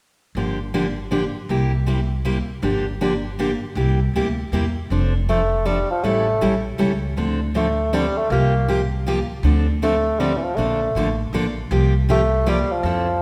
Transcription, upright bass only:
0.35 G1
1.49 C2
2.63 G1
3.75 C2
4.13 D2
4.52 E2
4.90 F1
6.03 A1
6.41 A#1
6.80 C#2
7.17 D2
8.30 C2
9.43 D2
10.57 A#1
10.95 A1
11.33 A#1
11.71 C2
12.83 F2

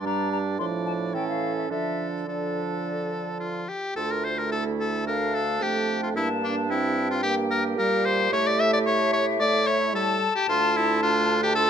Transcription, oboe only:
0.06 D5
0.60 D5
1.14 A4
1.71 A4
2.28 A4
3.40 F4
3.69 G4
3.96 A4
4.11 A#4
4.25 C5
4.38 A#4
4.52 A4
4.80 A4
5.07 A#4
5.34 A4
5.62 G4
6.03 F4
6.16 E4
6.44 D4
6.71 E4
7.11 F4
7.23 G4
7.51 A#4
7.79 A#4
8.05 C5
8.33 C#5
8.47 D5
8.60 E5
8.73 D5
8.86 C#5
9.13 C#5
9.40 D5
9.67 C#5
9.95 A4
10.35 G4
10.49 F4
10.76 E4
11.03 F4
11.43 G4
11.55 A4

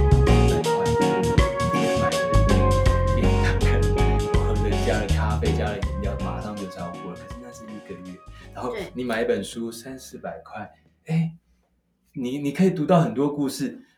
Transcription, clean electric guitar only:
0.27 A#3 C#4 F#4
1.01 A#3 C#4 F#4
1.23 muted clean electric guitar stroke
1.74 A#3 C#4 F#4
2.49 G#3 C#4 F#4
3.22 G#3 C#4 F#4
3.97 G#3 C#4 F#4
4.18 muted clean electric guitar stroke
4.70 G#3 C#4 F#4
5.44 A#3 C#4 F#4
6.19 A#3 C#4 F#4
6.93 A#3 C#4 F#4
7.16 muted clean electric guitar stroke
7.68 A#3 C#4 F#4
8.43 G#3 C#4 F#4
9.16 G#3 C#4 F#4
9.89 G#3 C#4 F#4
10.64 G#3 C#4 F#4

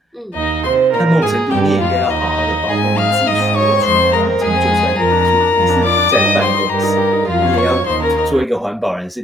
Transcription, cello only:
0.35 D#2
0.64 C3
0.94 A#2
1.22 G#2
1.51 G2
1.80 F2
2.09 D#2
2.68 G#2
3.26 G#2
3.84 F2
4.41 F2
4.98 F2
5.56 F2
6.12 G2
6.70 G2
7.28 F2
7.87 D#2

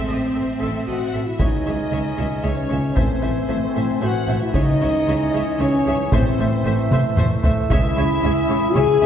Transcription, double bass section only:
0.09 A1
0.36 A1
0.61 A1
0.88 A1
1.14 A1
1.40 C#2
1.66 C#2
1.93 C#2
2.19 C#2
2.45 C#2
2.71 C#2
2.97 A1
3.24 A1
3.50 A1
3.76 A1
4.02 A1
4.28 A1
4.55 C#2
4.80 C#2
5.08 C#2
5.34 C#2
5.60 C#2
5.86 C#2
6.12 A1
6.39 A1
6.65 A1
6.91 A1
7.18 A1
7.44 A1
7.71 C#2
7.96 C#2
8.23 C#2
8.49 C#2
8.75 C#2
9.01 C#2

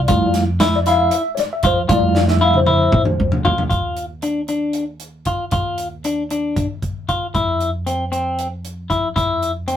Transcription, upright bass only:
0.09 F2
1.64 F2
1.90 F2
2.93 F2
3.20 F2
3.45 E2
3.71 D#2
5.52 D#2
7.35 F2
9.17 F2

